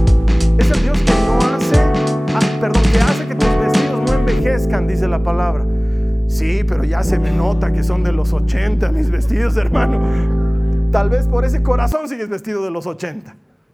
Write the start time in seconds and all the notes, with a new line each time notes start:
Already playing: E3 A3 C4 G4
0.07 A1, kick, closed hi-hat
0.28 snare
0.40 A1, closed hi-hat
0.61 snare
0.74 E1, snare, closed hi-hat
0.94 snare
1.07 E3 A3 C4 G4, snare, open hi-hat
1.28 E1
1.40 snare, closed hi-hat
1.61 snare
1.72 D3 A3, kick, closed hi-hat
1.76 B3 F#4
1.94 snare
2.07 closed hi-hat
2.28 snare
2.41 snare, closed hi-hat
2.74 A1, snare, closed hi-hat
2.84 snare, closed hi-hat
2.93 snare, closed hi-hat
3.00 snare, closed hi-hat
3.07 snare, closed hi-hat
3.39 E1 D3 A3, snare, closed hi-hat
3.43 B3 F#4
3.74 snare, closed hi-hat
4.07 E1, closed hi-hat
4.28 snare
4.39 A1 E3 A3
4.43 C4 G4
7.05 A1 E3 G3
7.09 D4 F#4
9.71 A1 E3 A3
9.75 C4 G4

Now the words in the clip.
Es el Dios que no hace Ah, perdón, que hace que tus vestidos no envejezcan, dice la palabra. Sí, pero ya se me nota que son de los 80 mis vestidos, hermano. Tal vez por ese corazón sigues vestido de los 80.